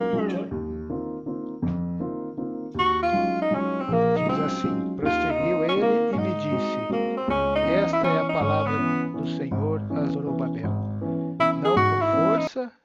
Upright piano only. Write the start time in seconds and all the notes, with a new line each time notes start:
0.13 F#3 G#3 C#4 D#4 F4
0.51 D#2
0.90 D#3 A#3 C4 F4
1.26 D#3 A#3 C4 F4
1.62 F2
2.00 D#3 A#3 C4 F4
2.37 D#3 A#3 C4 F4
2.74 D#2
3.13 F#3 G#3 C#4 D#4 F4
3.51 F#3 G#3 C#4 D#4 F4
3.88 A#1
4.26 F#3 G#3 C#4 D#4 F4
4.64 F#3 G#3 C#4 D#4 F4
5.02 D#2 D#3
5.39 D#3 A#3 C4 F4
5.76 D#3 A#3 C4 F4
6.15 G#2
6.52 G#3 C4 F#4
6.89 G#3 C4 F#4
7.28 C#2
7.63 E3 B3 C#4
8.01 E3 B3 C#4
8.40 G#1
8.77 E3 B3 C#4
9.14 E3 B3 C#4
9.51 G#1
9.90 E3 B3 C#4
10.27 E3 B3 C#4
10.63 G#1
11.01 E3 B3 C#4
11.39 E3 B3 C#4
11.76 G#1 G#2
12.13 E3 B3 C#4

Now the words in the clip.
6절. Diz assim: Prosseguiu ele e me disse: Esta é a palavra do Senhor a Zorobabel. Não por força